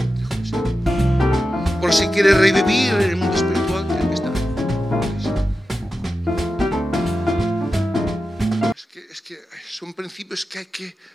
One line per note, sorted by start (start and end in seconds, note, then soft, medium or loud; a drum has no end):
0.00 0.29 B1 medium
0.31 0.63 A1 medium
0.31 snare medium
0.31 hi-hat pedal medium
0.52 0.63 D3 medium
0.52 0.63 A#3 medium
0.52 0.63 C4 medium
0.52 0.64 A4 medium
0.52 snare soft
0.65 0.97 A#1 medium
0.65 brush sweep soft
0.65 snare soft
0.86 1.18 F3 medium
0.86 1.18 D4 medium
0.86 1.21 F4 medium
0.86 kick medium
0.86 crash medium
0.98 1.31 C2 medium
0.98 hi-hat pedal medium
1.19 1.30 D3 medium
1.19 1.32 G3 medium
1.19 1.31 A#3 medium
1.19 1.31 C4 medium
1.19 1.32 G4 loud
1.19 1.30 A4 medium
1.19 snare soft
1.32 1.64 D2 medium
1.32 1.52 A3 medium
1.32 1.52 C4 medium
1.32 1.52 D4 medium
1.32 1.54 A4 loud
1.32 brush sweep soft
1.32 snare soft
1.53 1.85 F3 medium
1.53 1.85 D4 medium
1.53 1.88 F4 medium
1.65 1.98 E2 medium
1.65 snare medium
1.65 hi-hat pedal medium
1.87 1.98 E3 medium
1.87 2.19 G#3 medium
1.87 1.98 A#3 medium
1.87 1.98 D#4 medium
1.87 2.19 E4 loud
1.87 1.98 G#4 medium
1.87 snare soft
1.99 2.32 F#2 medium
1.99 brush sweep soft
1.99 snare soft
2.21 2.33 D#3 medium
2.21 2.33 D#4 medium
2.32 2.53 A#2 medium
2.32 2.52 E3 medium
2.32 2.53 E4 loud
2.32 snare medium
2.32 hi-hat pedal medium
2.54 2.86 E3 medium
2.54 3.18 F#3 medium
2.54 2.86 A#3 medium
2.54 2.86 D#4 medium
2.54 3.18 F#4 loud
2.54 2.86 G#4 medium
2.54 muted upright bass stroke soft
2.54 snare soft
2.66 2.99 G#2 medium
2.66 brush sweep soft
2.66 snare soft
2.88 2.99 E3 medium
2.88 2.99 A#3 medium
2.88 2.99 D#4 medium
2.88 3.00 G#4 medium
2.88 snare soft
3.00 3.33 F#2 medium
3.00 snare medium
3.00 hi-hat pedal medium
3.21 3.33 F3 medium
3.21 3.33 F#3 medium
3.21 3.33 A3 medium
3.21 3.33 E4 medium
3.21 3.33 F#4 medium
3.21 3.33 G4 medium
3.21 snare soft
3.34 3.67 F2 medium
3.34 3.54 G3 medium
3.34 3.55 C4 medium
3.34 3.55 E4 medium
3.34 3.54 G4 loud
3.34 brush sweep soft
3.34 snare soft
3.55 3.87 G3 medium
3.55 3.87 E4 medium
3.55 3.90 G4 medium
3.55 snare medium
3.55 ride medium
3.67 4.00 E2 medium
3.67 hi-hat pedal medium
3.89 4.00 F3 medium
3.89 4.01 A3 medium
3.89 4.00 D#4 medium
3.89 4.02 F4 medium
3.89 4.01 F#4 medium
3.89 snare soft
4.01 4.34 F2 medium
4.01 4.23 D#3 medium
4.01 4.22 F#3 medium
4.01 4.22 A3 medium
4.01 4.24 D#4 medium
4.01 brush sweep soft
4.01 snare soft
4.23 4.55 C3 medium
4.23 4.55 A3 medium
4.23 4.54 C4 medium
4.35 4.55 A1 medium
4.35 snare medium
4.35 hi-hat pedal medium
4.57 4.89 C#3 medium
4.57 5.00 F3 medium
4.57 4.90 G#3 medium
4.57 5.00 C#4 medium
4.57 muted upright bass stroke soft
4.57 snare soft
4.68 5.02 A#1 medium
4.68 brush sweep soft
4.68 snare soft
4.91 5.02 C#3 medium
4.91 5.02 G#3 medium
4.91 5.02 A#3 medium
4.91 5.02 F4 medium
5.02 5.35 G#1 medium
5.02 snare medium
5.02 hi-hat pedal medium
5.24 5.35 D#3 medium
5.24 5.36 G3 medium
5.24 5.36 C#4 medium
5.24 5.36 D#4 medium
5.24 snare soft
5.36 5.56 G1 medium
5.36 brush sweep soft
5.36 snare soft
5.58 muted upright bass stroke soft
5.70 5.82 A#1 medium
5.70 snare medium
5.70 hi-hat pedal medium
5.82 5.92 G1 medium
5.91 6.03 D#1 medium
5.91 snare soft
6.04 6.37 F2 medium
6.04 brush sweep soft
6.04 snare soft
6.27 6.57 F3 medium
6.27 6.58 A3 medium
6.27 6.61 F4 medium
6.37 6.70 E2 medium
6.37 snare medium
6.37 hi-hat pedal soft
6.59 6.66 G3 medium
6.59 6.65 G4 medium
6.59 kick medium
6.59 snare soft
6.71 7.04 D2 medium
6.71 6.92 A3 medium
6.71 6.92 C4 medium
6.71 6.92 D4 medium
6.71 6.77 A4 loud
6.71 brush sweep soft
6.71 snare soft
6.93 7.25 D3 medium
6.93 7.25 F3 medium
6.93 7.25 G3 medium
6.93 7.25 A3 medium
6.93 7.25 F4 medium
6.93 snare medium
6.93 ride medium
7.05 7.37 F2 medium
7.05 hi-hat pedal medium
7.27 7.38 D3 medium
7.27 7.59 F3 medium
7.27 7.38 G3 medium
7.27 7.38 A3 medium
7.27 7.61 F4 loud
7.27 snare soft
7.38 7.71 A2 medium
7.38 brush sweep soft
7.38 snare soft
7.61 7.68 D3 medium
7.61 7.66 D4 medium
7.72 8.05 G2 medium
7.72 7.93 E3 medium
7.72 7.95 E4 medium
7.72 snare medium
7.72 hi-hat pedal medium
7.94 8.05 C#3 medium
7.94 8.05 F3 medium
7.94 8.59 G#3 medium
7.94 8.05 A3 medium
7.94 8.06 D#4 medium
7.94 8.57 F4 medium
7.94 snare soft
8.06 8.39 F2 medium
8.06 brush sweep soft
8.06 snare soft
8.39 8.72 A2 medium
8.39 snare soft
8.39 hi-hat pedal medium
8.51 snare medium
8.61 8.72 D3 medium
8.61 8.72 G3 medium
8.61 8.72 A#3 medium
8.61 8.72 F4 medium
8.61 8.72 F5 medium
8.61 snare medium